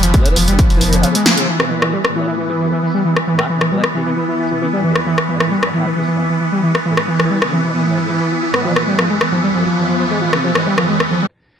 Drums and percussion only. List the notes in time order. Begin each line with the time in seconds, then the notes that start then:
0.03 closed hi-hat
0.14 kick, closed hi-hat
0.26 closed hi-hat
0.36 open hi-hat
0.48 closed hi-hat
0.59 kick, closed hi-hat
0.70 open hi-hat
0.81 open hi-hat
0.93 closed hi-hat
1.03 closed hi-hat
1.15 closed hi-hat
1.26 snare, open hi-hat
1.37 closed hi-hat
1.60 cross-stick
1.82 cross-stick
2.05 cross-stick
3.16 cross-stick
3.39 cross-stick
3.61 cross-stick
3.84 cross-stick
4.96 cross-stick
5.18 cross-stick
5.40 cross-stick
5.63 cross-stick
6.75 cross-stick
6.97 cross-stick
7.20 cross-stick
7.42 cross-stick
8.54 cross-stick
8.76 cross-stick
8.99 cross-stick
9.21 cross-stick
10.33 cross-stick
10.55 cross-stick
10.78 cross-stick
11.00 cross-stick